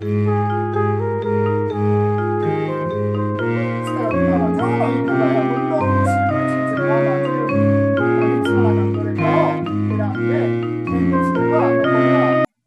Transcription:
0.01 0.60 G#2 medium
0.01 0.27 G#4 medium
0.26 0.71 G#4 medium
0.50 0.63 F4 medium
0.74 1.13 G#2 medium
0.74 0.99 G4 medium
0.74 1.01 G#4 medium
1.00 1.23 A#4 medium
1.22 1.61 G#2 medium
1.22 1.35 G#4 medium
1.22 1.74 A#4 medium
1.46 1.59 D#4 medium
1.70 2.29 G#2 medium
1.70 1.96 G#4 medium
1.70 2.67 G#4 medium
2.18 2.31 F4 medium
2.42 2.81 D#3 medium
2.42 2.68 G4 medium
2.68 3.12 C5 medium
2.90 3.30 G#2 medium
2.90 3.03 G#4 medium
3.14 3.27 D#4 medium
3.14 3.42 C5 medium
3.38 3.98 A#2 medium
3.38 3.64 F4 medium
3.38 3.58 A#4 medium
3.57 3.64 C#5 medium
3.63 4.11 C5 medium
3.87 4.00 D#4 medium
4.11 4.50 F2 medium
4.11 4.37 C#4 medium
4.11 4.39 C#5 medium
4.37 4.61 G#4 medium
4.59 4.99 A#2 medium
4.59 4.72 F4 medium
4.59 5.11 A#4 medium
4.84 4.96 C#4 medium
5.08 5.67 C3 medium
5.08 5.34 F4 medium
5.08 5.32 G4 medium
5.33 5.83 G4 medium
5.57 5.69 D#4 medium
5.80 6.20 G2 medium
5.80 6.06 C4 medium
5.80 6.08 C5 medium
6.06 6.32 F5 loud
6.28 6.68 C3 medium
6.28 6.42 D#4 medium
6.28 6.80 D#5 medium
6.53 6.66 C4 medium
6.77 7.36 C#3 medium
6.77 7.03 F4 medium
6.77 7.28 C#5 medium
7.25 7.38 D#4 medium
7.25 7.52 C5 medium
7.49 7.88 G#2 medium
7.49 7.75 C#4 medium
7.49 8.01 C#5 loud
7.97 8.37 A#2 medium
7.97 8.10 F4 medium
7.97 8.48 G#4 medium
8.22 8.35 C#4 medium
8.45 9.05 G#2 medium
8.45 8.71 F4 medium
8.45 8.94 A#4 medium
8.94 9.07 D#4 medium
9.18 9.57 D#3 medium
9.18 9.44 C4 medium
9.18 9.63 F4 medium
9.67 10.06 G#2 medium
9.67 9.79 D#4 medium
9.91 10.03 C4 medium
10.14 10.74 A#2 medium
10.14 10.40 F4 medium
10.63 10.76 D#4 medium
10.87 11.26 F2 medium
10.87 11.13 C#4 medium
11.12 11.38 C5 medium
11.35 11.75 A#2 medium
11.35 11.48 F4 medium
11.35 11.61 A#4 medium
11.60 11.73 C#4 medium
11.60 11.86 C#5 medium
11.83 12.43 C3 medium
11.83 12.10 F4 medium
11.83 12.45 D#5 loud
12.33 12.45 D#4 medium

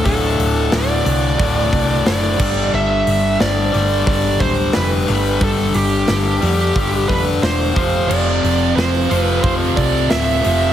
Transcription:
0.03 0.34 D1 loud
0.03 1.36 D2 loud
0.03 1.37 A2 loud
0.03 1.37 D3 loud
0.03 0.75 A4 medium
0.03 kick loud
0.03 open hi-hat medium
0.39 0.67 D1 medium
0.39 open hi-hat medium
0.72 1.01 D1 medium
0.72 2.06 D5 medium
0.72 snare loud
0.72 open hi-hat medium
1.06 1.34 C2 medium
1.06 open hi-hat medium
1.37 1.68 D1 loud
1.37 2.37 D2 medium
1.37 2.37 A2 medium
1.37 2.38 D3 medium
1.37 kick loud
1.37 open hi-hat medium
1.73 2.01 C2 medium
1.73 kick medium
1.73 open hi-hat medium
2.06 2.35 F#1 loud
2.06 2.70 D5 medium
2.06 snare loud
2.06 open hi-hat medium
2.38 2.68 G1 medium
2.38 3.74 G2 medium
2.38 3.72 D3 loud
2.38 3.71 G3 loud
2.38 kick loud
2.38 crash loud
2.73 3.02 G1 loud
2.73 3.40 E5 loud
3.07 3.35 G1 medium
3.07 open hi-hat medium
3.40 3.69 G1 medium
3.40 4.06 D5 medium
3.40 snare loud
3.40 open hi-hat medium
3.72 4.03 G1 medium
3.72 5.05 G2 medium
3.72 5.06 D3 medium
3.72 5.05 G3 loud
3.72 open hi-hat medium
4.07 4.35 G1 loud
4.07 4.42 D5 loud
4.07 kick loud
4.07 open hi-hat medium
4.40 4.69 D1 medium
4.40 4.75 C5 loud
4.40 kick medium
4.40 open hi-hat medium
4.73 5.04 F1 loud
4.73 5.43 B4 medium
4.73 snare loud
4.73 open hi-hat medium
5.06 5.37 G1 loud
5.06 6.39 G2 loud
5.06 6.40 D3 loud
5.06 6.40 G3 loud
5.06 open hi-hat medium
5.41 5.69 G1 loud
5.41 5.77 A4 loud
5.41 kick loud
5.41 open hi-hat medium
5.74 6.03 G1 medium
5.74 7.13 G4 medium
5.74 open hi-hat medium
6.08 6.37 G1 loud
6.08 snare loud
6.08 open hi-hat medium
6.41 6.71 F2 medium
6.41 7.74 G2 medium
6.41 7.74 D3 medium
6.41 7.74 G3 medium
6.41 open hi-hat medium
6.76 7.04 G1 loud
6.76 kick loud
6.76 open hi-hat medium
7.08 7.37 F1 medium
7.08 7.43 B4 medium
7.08 kick medium
7.08 open hi-hat medium
7.43 7.71 E1 loud
7.43 8.06 C5 loud
7.43 snare loud
7.43 open hi-hat medium
7.74 8.05 F1 medium
7.74 9.11 F2 medium
7.74 9.08 C3 loud
7.74 9.08 F3 loud
7.74 kick loud
7.74 open hi-hat medium
8.08 8.38 F1 loud
8.08 9.12 F2 medium
8.08 9.09 C3 medium
8.08 9.09 F3 loud
8.08 8.72 D5 loud
8.08 crash loud
8.44 8.72 F1 medium
8.44 open hi-hat medium
8.76 9.05 F1 loud
8.76 9.21 C5 loud
8.76 snare loud
8.76 open hi-hat medium
9.09 9.39 F1 medium
9.09 10.40 F2 medium
9.09 10.42 C3 medium
9.09 10.42 F3 medium
9.09 open hi-hat medium
9.21 9.39 B4 loud
9.43 9.72 F1 loud
9.43 9.52 C5 loud
9.43 kick loud
9.43 open hi-hat medium
9.77 10.06 C2 medium
9.77 10.08 D5 loud
9.77 kick medium
9.77 open hi-hat medium
10.10 10.40 D1 medium
10.10 10.73 E5 loud
10.10 snare loud
10.10 open hi-hat medium
10.41 10.73 F2 loud
10.41 10.73 C3 medium
10.41 10.73 F3 loud
10.41 open hi-hat medium
10.46 10.73 F1 medium

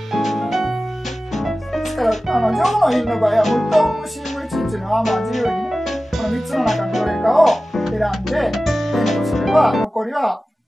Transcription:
0.00 0.47 A2 medium
0.00 0.13 A5 medium
0.11 0.63 E3 medium
0.11 0.63 G#3 soft
0.11 0.63 A3 medium
0.11 0.63 C#4 medium
0.11 0.41 G#4 medium
0.11 0.43 G#5 medium
0.24 snare soft
0.24 hi-hat pedal soft
0.41 0.51 F5 medium
0.51 1.29 F#4 medium
0.51 1.28 F#5 loud
0.51 muted upright bass stroke soft
0.51 snare soft
0.64 1.41 B1 medium
0.64 brush sweep soft
0.64 kick soft
1.04 snare soft
1.04 hi-hat pedal soft
1.31 1.43 D#3 medium
1.31 1.44 G#3 medium
1.31 1.44 A3 medium
1.31 1.44 C#4 medium
1.31 snare soft
1.44 2.21 F#1 medium
1.44 1.51 E4 medium
1.44 1.50 E5 medium
1.44 brush sweep soft
1.44 kick soft
1.62 1.72 C#5 medium
1.73 2.11 D#4 medium
1.73 2.10 D#5 medium
1.85 snare soft
1.85 hi-hat pedal soft
2.11 snare soft
2.24 3.01 E1 medium
2.24 2.52 F#4 medium
2.24 2.54 F#5 medium
2.24 brush sweep soft
2.24 kick soft
2.53 2.91 G#4 medium
2.53 2.90 G#5 medium
2.64 snare medium
2.64 hi-hat pedal soft
2.90 2.98 D#5 medium
2.90 snare soft
2.95 3.00 D#4 medium
3.03 3.68 G#1 medium
3.03 3.48 E5 medium
3.03 brush sweep soft
3.03 kick soft
3.08 3.44 E4 medium
3.43 3.86 D#3 medium
3.43 3.86 F#3 soft
3.43 3.86 G#3 soft
3.43 3.86 B3 medium
3.43 3.71 G#5 medium
3.43 snare soft
3.43 hi-hat pedal soft
3.48 3.72 G#4 medium
3.71 4.89 A5 loud
3.71 muted upright bass stroke soft
3.71 snare soft
3.75 4.90 A4 medium
3.85 4.61 D2 medium
3.85 brush sweep soft
3.85 kick soft
4.25 snare medium
4.25 hi-hat pedal medium
4.51 4.64 E3 medium
4.51 4.64 F#3 medium
4.51 4.64 A3 medium
4.51 4.65 C4 medium
4.64 5.41 A1 medium
4.64 brush sweep soft
4.64 kick soft
5.05 5.44 A3 medium
5.05 5.48 A4 medium
5.05 snare soft
5.05 hi-hat pedal soft
5.32 snare soft
5.45 6.08 C#2 medium
5.45 5.72 F#4 medium
5.45 5.73 F#5 medium
5.45 brush sweep soft
5.45 kick soft
5.71 5.85 E4 medium
5.71 5.84 E5 medium
5.86 5.94 C#4 medium
5.86 5.92 C#5 medium
5.86 snare medium
5.86 hi-hat pedal soft
6.13 6.52 B3 medium
6.13 6.54 B4 medium
6.13 muted upright bass stroke soft
6.13 kick medium
6.13 ride medium
6.26 6.63 E2 medium
6.26 brush sweep soft
6.53 6.67 D#4 medium
6.53 6.65 D#5 medium
6.65 7.03 B2 medium
6.65 6.92 E4 medium
6.65 6.94 E5 medium
6.65 snare soft
6.65 hi-hat pedal soft
6.92 7.43 G#3 soft
6.92 7.44 B3 soft
6.92 7.44 D4 medium
6.92 7.43 F4 soft
6.92 7.07 F#4 medium
6.92 7.07 F#5 medium
6.92 snare soft
7.06 7.69 E2 medium
7.06 8.23 G#4 medium
7.06 8.22 G#5 medium
7.06 brush sweep soft
7.06 kick soft
7.46 snare medium
7.46 hi-hat pedal soft
7.73 7.85 F2 medium
7.73 7.85 F3 medium
7.73 7.85 G#3 medium
7.73 7.86 B3 medium
7.73 7.86 D4 medium
7.86 8.62 B1 medium
7.86 high tom soft
8.13 high tom medium
8.24 8.50 F3 soft
8.24 8.50 G#3 soft
8.24 8.50 B3 soft
8.24 8.51 D4 soft
8.24 hi-hat pedal soft
8.24 high tom soft
8.53 8.66 E4 medium
8.53 8.67 E5 medium
8.53 high tom medium
8.66 9.42 A1 medium
8.66 8.93 D4 medium
8.66 9.08 D5 medium
8.66 brush sweep soft
8.66 kick medium
8.66 crash medium
8.93 9.30 G3 medium
8.93 9.31 B3 medium
8.93 9.31 C4 medium
8.93 9.31 D4 medium
9.05 9.44 E4 medium
9.05 9.48 E5 medium
9.05 snare medium
9.05 hi-hat pedal medium
9.32 9.70 G3 medium
9.32 9.70 B3 medium
9.32 9.70 C4 medium
9.32 9.71 D4 medium
9.32 kick medium
9.45 9.85 E1 medium
9.45 9.72 G4 medium
9.45 9.72 G5 medium
9.45 brush sweep soft
9.45 kick soft
9.72 9.85 G3 medium
9.72 9.85 B3 medium
9.72 9.85 C4 medium
9.72 9.85 D4 medium
9.72 9.85 A4 medium
9.72 9.85 A5 medium

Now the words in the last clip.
ですから、あの、上の因の場合は、無と無心無知っていうのは、まあ自由にね、この三つの中のどれかを選んで、円とすれば、残りは、